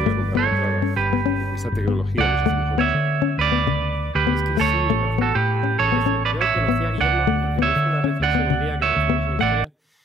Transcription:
<<
  \new Staff \with { instrumentName = "Clean electric guitar" } { \time 4/4 \key d \major \tempo 4 = 100 <b' d''>8 <a' cis''>4 <g' b'>4. r8 <d'' fis''>8~ | <d'' fis''>8 <cis'' e''>4 <b' d''>4~ <b' d''>16 <g' b'>8. <a' cis''>8~ | <a' cis''>8 <fis' a'>16 <g' b'>8. <a' cis''>8. <b' d''>16 <cis'' e''>4 <d'' fis''>8~ | <d'' fis''>8 <cis'' e''>4 <d'' fis''>4 <cis'' e''>4 <d'' fis''>8 | }
  \new Staff \with { instrumentName = "Nylon-string guitar" } { \time 4/4 \key d \major a8 b8 r16 cis'8 b16 cis'8 r8 b8 a8 | a8 b8 r16 cis'8 b16 cis8 r8 b8 a8 | a8 b8 r16 cis'8 b16 cis'8 r8 b8 a8 | a8 b8 r16 cis'8 b16 cis8 r8 b8 a8 | }
  \new Staff \with { instrumentName = "Fingered electric bass" } { \clef bass \time 4/4 \key d \major g,,8. g,8. g,,4~ g,,16 g,,8. cis,8 | d,8. d8. d,4~ d,16 d,8. d,8 | a,,8. a,8. a,,4~ a,,16 a,,8. cis,8 | d,8. d8. d,4~ d,16 d,8. a,,8 | }
>>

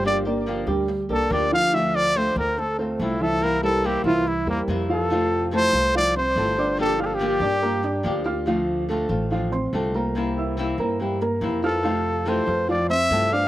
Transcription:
<<
  \new Staff \with { instrumentName = "Grand piano" } { \time 4/4 \key f \major \tempo 4 = 142 <g g' g''>8 <bes bes' d''>4 <g g' g''>4 <bes bes' d''>4 <f f' f''>8 | <f f' f''>4 <a a' c''>4 <a a' c''>8 <a a' c''>4 <e e''>8~ | <e e''>8 <g g' bes'>4 <e e' e''>4 <g g' bes'>4 <f f' f''>8 | <f' f''>4 <a a' a''>4 <f f' f''>8 <c' c'' c'''>8 <a a' a''>8 <d' d'' d'''>8~ |
<d' d'' d'''>8 <f' f'' f'''>4 <d' d'' d'''>8 <bes bes' bes''>8 <d' d'' d'''>4 <f' f'' f'''>8 | <f f' f''>4 <a a' a''>4 <f f' f''>8 <c' c'' c'''>8 <a a' a''>8 <bes bes' bes''>8~ | <bes bes' bes''>8 <e' e'' e'''>4 <bes bes' bes''>8 <g g' g''>8 <bes bes' bes''>4 <f' f'' f'''>8 | <f' f''>4 <a a' a''>4 <f f' f''>8 <c' c'' c'''>8 <a a' a''>8 <d' d'' d'''>8 | }
  \new Staff \with { instrumentName = "Trumpet" } { \time 4/4 \key f \major d''8 r2 a'8 d''8 f''8 | e''8 d''8 c''8 bes'8 a'8 c'8 e'8 a'8 | bes'8 a'8 g'8 f'8 e'8 bes8 r8 a'8~ | a'4 c''4 d''8 c''4. |
\tuplet 3/2 { a'8. g'16 a'16 g'16~ } g'2~ g'8 r8 | r1 | r2. r8 a'8~ | a'4 c''4 d''8 e''4 f''8 | }
  \new Staff \with { instrumentName = "Nylon-string guitar" } { \time 4/4 \key f \major <d f bes d' g'>8 <bes d' g'>8 <d f bes d' g'>8 <bes d' g'>8 r8 <bes d' g'>8 <d f bes d' g'>4 | <d a c' f'>8 <a c' f'>8 <d a c' f'>8 <a c' f'>8 r8 <a c' f'>8 <d a c' f'>4 | <c e bes c' e'>8 <bes c' e'>8 <c e bes c' e'>8 <bes c' e'>8 r8 <bes c' e'>8 <c e bes c' e'>4 | <c a c' f'>4 <c e a c' f'>8 <a c' f'>8 <e a c' f'>8 r8 <c e a c' f'>8 <a c' f'>8 |
<d f bes d' g'>4 <d f bes d' g'>8 <bes d' g'>8 <f bes d' g'>8 r8 <d f bes d' g'>8 <bes d' g'>8 | <d a c' f'>4 <d a c' f'>8 <a c' f'>8 <d a c' f'>8 r8 <d a c' f'>8 <a c' f'>8 | <c e bes c' e'>4 <c e bes c' e'>8 <bes c' e'>8 <e bes c' e'>8 r8 <c e bes c' e'>8 <bes c' e'>8 | <c a c' f'>4 <c e a c' f'>8 <a c' f'>8 <e a c' f'>8 r8 <c e a c' f'>8 <a c' f'>8 | }
  \new Staff \with { instrumentName = "Upright bass" } { \clef bass \time 4/4 \key f \major g,,4. d,4 c,8 d,4~ | d,4. d,4. c,4~ | c,4. c,4 e,8 f,4~ | f,4. c,4. g,,4~ |
g,,4. g,4. d,4~ | d,4. a,,4. c,4~ | c,4. g,4. f,4~ | f,4. f,4. g,4 | }
>>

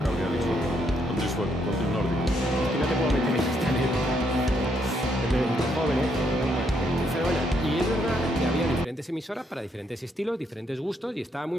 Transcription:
<<
  \new Staff \with { instrumentName = "Distorted electric guitar" } { \clef bass \time 4/4 \key f \dorian \tempo 4 = 109 <f, c f>1 | <c g c'>16 <g c'>8 <g c'>16 <c g c'>8 <c g c'>16 <g c'>8 <g c'>16 <c g c'>16 <g c'>16 <c g c'>8 <c g c'>16 <g c'>16 | <c g c'>16 <g c'>8 <g c'>16 <c g c'>8 <c g c'>16 <g c'>8 <g c'>16 <c g c'>16 <g c'>16 <c g c'>8 <c g c'>16 <g c'>16 | <f, c f>16 <c f>8 <c f>16 <f, c f>8 <f, c f>16 <c f>8 <c f>16 <f, c f>16 <c f>16 <f, c f>8 <f, c f>16 <c f>16 | }
  \new Staff \with { instrumentName = "Picked electric bass" } { \clef bass \time 4/4 \key f \dorian f,,8 f,,8 f,,8 f,,8 c,8 f,,8 c,8 c,8 | c,4 c,8 bes,8 ees,8 c,8 g,,8 c,8 | c,4 c,8 bes,8 ees,8 c,8 g,,8 c,8 | f,,4 f,,8 ees,8 aes,,8 f,,8 c,8 f,,8 | }
  \new DrumStaff \with { instrumentName = "Drums" } \drummode { \time 4/4 <hho bd>4 hho8 bd8 <hho sn>4 hho4 | <cymc bd>8 cymc8 cymc8 <cymc bd>8 <cymc sn>8 cymc16 sn16 cymc8 cymc8 | <cymc bd>8 cymc8 cymc8 <cymc bd>8 <cymc sn>8 cymc16 sn16 cymc8 cymc8 | <cymc bd>8 cymc8 cymc8 <cymc bd>8 <cymc sn>8 cymc16 sn16 cymc8 cymc8 | }
>>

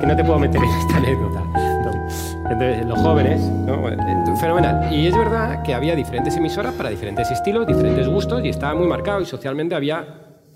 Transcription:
\new Staff \with { instrumentName = "Grand piano" } { \time 9/8 \key ees \mixolydian \tempo 4. = 39 << { fis''8 b''4 g''4 fis''8 ges''4 aes''8 | f''8 bes''4 g''4 f''8 ees''4 c''8 | } \\ { e,4. <fis' a'>4. <ges, a ces' fes' aes'>4. | ees,4. <ees' f'>4. <ees, ges c' ees' ges'>4. | } >> }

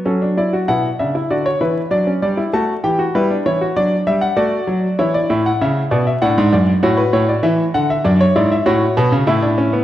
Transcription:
<<
  \new Staff \with { instrumentName = "Grand piano" } { \time 4/4 \key d \major \tempo 4 = 98 << { a'8 d''8 fis''8 e''8 d''16 cis''16 b'8 d''8 d''8 | a''8 g''8 b'8 cis''8 d''8 e''16 fis''16 d''4 | cis''16 d''16 e''16 fis''16 e''8 d''16 e''16 fis''8 d''8 cis''16 b'16 cis''16 d''16 | e''8 fis''16 e''16 d''16 cis''16 d''16 e''16 cis''4 e''4 | } \\ { cis'16 d'16 e'16 fis'16 e'8 d'16 e'16 fis'8 e'8 d'16 cis'16 d'16 e'16 | fis'8 g'16 fis'16 e'16 d'16 e'16 fis'16 d'4 fis'4 | e'2 d'4 fis'4~ | fis'4 d'8 e'8 fis'4 e'16 d'16 cis'16 b16 | } >> }
  \new Staff \with { instrumentName = "Grand piano" } { \clef bass \time 4/4 \key d \major fis4 b,8 cis8 d8 e8 fis8 g8 | a8 e8 g8 e8 fis8 g8 a8 fis8 | e8 a,8 cis8 b,8 a,16 gis,16 fis,8 a,8 a,8 | e8 d8 fis,8 gis,8 a,8 b,16 cis16 a,4 | }
>>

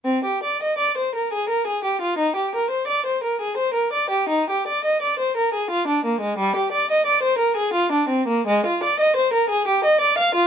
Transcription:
\new Staff \with { instrumentName = "Violin" } { \time 3/4 \key c \minor \tempo 4 = 87 c'16 g'16 d''16 ees''16 d''16 c''16 bes'16 aes'16 bes'16 aes'16 g'16 f'16 | ees'16 g'16 bes'16 c''16 d''16 c''16 bes'16 aes'16 c''16 bes'16 d''16 g'16 | ees'16 g'16 d''16 ees''16 d''16 c''16 bes'16 aes'16 f'16 d'16 bes16 aes16 | g16 g'16 d''16 ees''16 d''16 c''16 bes'16 aes'16 f'16 d'16 c'16 bes16 |
\key f \dorian aes16 f'16 d''16 ees''16 c''16 bes'16 aes'16 g'16 ees''16 d''16 f''16 f'16 | }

